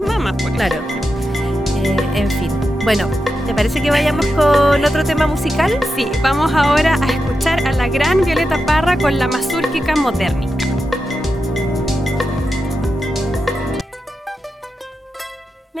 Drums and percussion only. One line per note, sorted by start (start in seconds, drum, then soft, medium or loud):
0.07 kick loud
0.07 shaker medium
0.26 shaker soft
0.39 open hi-hat medium
0.39 claves medium
0.57 kick medium
0.57 shaker medium
0.71 cross-stick medium
0.71 shaker medium
0.89 claves medium
0.89 shaker soft
1.03 kick loud
1.03 open hi-hat medium
1.22 shaker medium
1.35 claves medium
1.35 shaker medium
1.54 shaker soft
1.66 open hi-hat medium
1.85 claves medium
1.85 shaker medium
1.98 cross-stick loud
1.98 shaker medium
2.17 kick loud
2.17 shaker soft
2.30 open hi-hat medium
2.30 claves medium
2.49 shaker medium
2.62 kick loud
2.62 shaker medium
2.81 claves medium
2.81 shaker soft
2.94 open hi-hat medium
3.12 kick medium
3.12 cross-stick soft
3.12 shaker medium
3.27 cross-stick loud
3.27 claves medium
3.27 shaker medium
3.45 shaker soft
3.58 kick loud
3.58 open hi-hat medium
3.76 claves medium
3.76 shaker medium
3.91 shaker medium
4.09 shaker soft
4.22 open hi-hat medium
4.22 claves medium
4.41 shaker medium
4.54 cross-stick medium
4.54 shaker medium
4.72 kick medium
4.72 claves medium
4.72 shaker soft
4.86 open hi-hat medium
5.05 shaker medium
5.18 kick loud
5.18 claves medium
5.18 shaker medium
5.37 shaker soft
5.50 open hi-hat medium
5.68 kick medium
5.68 claves medium
5.68 shaker medium
5.82 cross-stick loud
5.82 shaker medium
6.01 shaker soft
6.13 kick loud
6.13 open hi-hat medium
6.13 claves medium
6.33 shaker medium
6.46 shaker medium
6.64 claves medium
6.64 shaker soft
6.77 open hi-hat medium
6.96 shaker medium
7.09 cross-stick loud
7.09 claves medium
7.09 shaker medium
7.27 kick loud
7.27 shaker soft
7.41 open hi-hat medium
7.59 claves medium
7.59 shaker medium
7.73 kick loud
7.73 shaker medium
7.92 shaker soft
8.04 open hi-hat medium
8.04 claves medium
8.22 kick medium
8.22 cross-stick soft
8.22 shaker medium
8.36 cross-stick loud
8.36 shaker soft
8.54 claves medium
8.54 shaker soft
8.68 kick loud
8.68 open hi-hat medium
8.87 shaker medium
9.00 claves medium
9.00 shaker medium
9.19 shaker soft
9.32 open hi-hat medium
9.50 claves medium
9.50 shaker medium
9.64 cross-stick loud
9.64 shaker medium
9.82 kick medium
9.82 shaker soft
9.96 open hi-hat medium
9.96 claves medium
10.15 shaker medium
10.28 kick loud
10.28 shaker medium
10.47 shaker soft
10.60 open hi-hat medium
10.60 claves medium
10.78 kick medium
10.78 shaker medium
10.92 cross-stick loud
10.92 shaker medium
11.10 claves medium
11.10 shaker soft
11.24 kick loud
11.24 open hi-hat loud
11.43 shaker medium
11.56 claves medium
11.56 shaker medium
11.75 shaker soft
11.88 open hi-hat loud
12.06 claves medium
12.06 shaker medium
12.20 cross-stick loud
12.20 shaker medium
12.38 kick loud
12.38 shaker soft
12.52 open hi-hat medium
12.52 claves medium
12.71 shaker medium
12.84 kick loud
12.84 shaker medium
13.02 claves medium
13.02 shaker soft
13.16 open hi-hat medium
13.34 kick medium
13.34 cross-stick soft
13.34 shaker medium
13.48 cross-stick loud
13.48 claves medium
13.48 shaker medium
13.67 shaker soft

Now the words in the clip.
mamas, por ejemplo. Eh, en fin, bueno, ¿Te parece que vayamos con otro tema musical? Sí, vamos ahora a escuchar a la gran Violeta Parra con la mazúrquica modernica. Me